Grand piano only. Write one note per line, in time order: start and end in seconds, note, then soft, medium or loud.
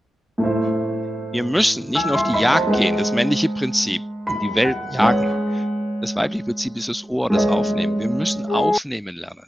0.38 2.66 A2 medium
0.38 2.67 A3 medium
0.38 2.68 E4 soft
0.44 1.55 C5 soft
0.44 1.56 E5 medium
1.95 2.13 G#5 soft
1.95 2.13 E6 soft
2.15 2.33 E5 soft
2.15 2.32 C6 soft
2.33 2.52 D#5 soft
2.33 2.51 B5 medium
2.52 2.89 C5 soft
2.52 2.88 A5 soft
2.67 4.96 G#3 medium
2.67 4.97 G#4 soft
2.67 4.97 B4 medium
2.72 4.98 D#5 medium
2.72 4.63 F#5 medium
4.27 4.62 B5 medium
4.64 5.00 F#5 medium
4.99 7.27 G#3 medium
4.99 7.28 G#4 soft
4.99 7.29 B4 medium
5.04 7.30 C#5 medium
5.04 7.31 F#5 medium
7.30 8.78 G#3 medium
7.30 8.78 G#4 soft
7.30 8.78 B4 soft
7.35 8.78 C#5 soft
7.35 8.78 D#5 medium